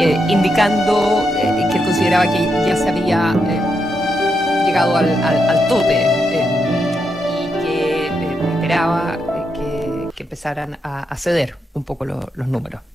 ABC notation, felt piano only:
X:1
M:4/4
L:1/8
Q:1/4=72
K:G
V:1 name="Felt piano"
(3A,,, D d (3A D A,, (3D A,, d (3A D A,, | (3B,,, D d (3G D B,, (3B,,, D d (3G D B,, | (3_B,,, D d (3=F D =F,, (3A,,, E =B (3e A E |]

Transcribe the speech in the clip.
indicando que él consideraba que ya se había llegado al, al, tope y que esperaba que, empezaran a, ceder un poco los números.